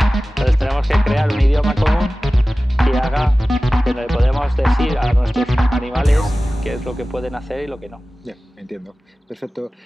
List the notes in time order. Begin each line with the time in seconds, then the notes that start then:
Already playing: D#1
0.00 G#3, finger snap, kick, clap, closed hi-hat, tambourine
0.14 G#3, tambourine
0.24 open hi-hat
0.37 G#1 C#3, finger snap, closed hi-hat, tambourine
0.47 G#2, kick, closed hi-hat, tambourine
0.61 F#2, tambourine
0.70 G#1, clap, open hi-hat
0.84 closed hi-hat, tambourine
0.94 G#3, kick, clap, closed hi-hat, tambourine
1.07 G#2 G#3, tambourine
1.17 C#3, open hi-hat
1.30 G#2, finger snap, closed hi-hat, tambourine
1.40 G#1, kick, closed hi-hat, tambourine
1.54 F#2, tambourine
1.64 G#3, open hi-hat
1.70 closed hi-hat
1.77 D#1 G#2, closed hi-hat, tambourine
1.87 G#3, finger snap, kick, clap, closed hi-hat, tambourine
2.00 G#3, tambourine
2.10 open hi-hat
2.23 G#1 C#3, finger snap, closed hi-hat, tambourine
2.33 B2, kick, closed hi-hat, tambourine
2.47 A2, tambourine
2.57 B1, open hi-hat
2.70 closed hi-hat, tambourine
2.80 B3, kick, clap, closed hi-hat, tambourine
2.93 F#1 B3, tambourine
3.03 E3, clap, open hi-hat
3.16 B2, finger snap, closed hi-hat, tambourine
3.26 B1, kick, closed hi-hat, tambourine
3.40 A2, tambourine
3.50 B3, open hi-hat
3.56 closed hi-hat
3.63 F#1 B2, closed hi-hat, tambourine
3.73 B3, finger snap, kick, clap, closed hi-hat, tambourine
3.86 B3, tambourine
3.96 open hi-hat
4.09 B1 E3, finger snap, closed hi-hat, tambourine
4.19 B2, kick, closed hi-hat, tambourine
4.33 A2, tambourine
4.42 B1, clap, open hi-hat
4.56 closed hi-hat, tambourine
4.66 B3, kick, clap, closed hi-hat, tambourine
4.79 F#1 B3, tambourine
4.89 E3, open hi-hat
5.02 B2, finger snap, closed hi-hat, tambourine
5.12 F#1, kick, closed hi-hat, tambourine
5.25 A2, tambourine
5.36 B3, open hi-hat
5.42 closed hi-hat
5.49 B1 B2, closed hi-hat, tambourine
5.59 B3, finger snap, kick, clap, closed hi-hat, tambourine
5.72 B3
5.82 open hi-hat
5.95 B1 E3, finger snap, tambourine
6.05 G#1 G#2, kick, crash, impact